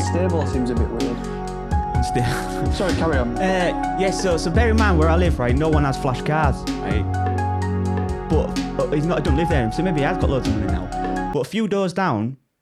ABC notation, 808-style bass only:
X:1
M:4/4
L:1/16
Q:1/4=127
K:Ebm
V:1 name="808-style bass" clef=bass
G,,4 G,,,2 G,,,8 G,,,2 | E,,,6 E,,,2 B,, E,,, E,,,6- | E,,,4 E,,,2 E,,6 E,,,2 E,,,2 | G,,,4 z2 G,,,4 G,,6- |
G,,4 G,,,2 G,,,8 G,,,2 | E,,,6 E,,,2 B,, E,,, E,,,6 |]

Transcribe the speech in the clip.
Unstable seems a bit weird. Unstable. Sorry, carry on. Uh, yes, so so bear in mind where I live, right? No one has flash cars, right? But uh, he's not. I don't live there, so maybe he has got loads of money now. But a few doors down,